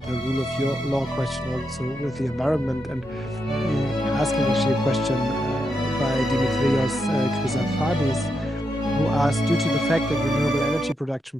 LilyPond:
<<
  \new Staff \with { instrumentName = "Violin section" } { \time 3/4 \key a \major \tempo 4 = 67 cis'''4 b''4 r4 | r8 d''16 e''16 gis''4 a''4 | b''4. gis''8 fis''8 e''8 | r8 gis''16 a''16 cis'''4 d'''4 | }
  \new Staff \with { instrumentName = "Violin section" } { \time 3/4 \key a \major e''4 e''4 r4 | cis''2. | d''8 cis''8 b'8 e''8 d''4 | cis''4 e''4 cis''8 b'8 | }
  \new Staff \with { instrumentName = "Viola section" } { \time 3/4 \key a \major << { e''4 d''8 cis''8 b'4 | fis'4 e'4 e'8 fis'8 | e'2 d'4 | cis'2 e'8 d'8 | } \\ { r2. | a4 cis'4 cis'4 | b8 a8 gis4 b4 | a4 a8 cis'8 b4 | } >> }
  \new Staff \with { instrumentName = "Cello section" } { \clef bass \time 3/4 \key a \major e,2. | r8 d16 e16 gis4 a4 | b4. gis8 fis8 e8 | r8 gis16 a16 cis'4 d'4 | }
  \new Staff \with { instrumentName = "Double bass section" } { \clef bass \time 3/4 \key a \major e,,2. | a,,2. | gis,,2. | a,,2. | }
>>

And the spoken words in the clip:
the rule of your law question also with the environment and um, asking actually a question uh, by Dimitrios uh, who asked, due to the fact that renewable energy production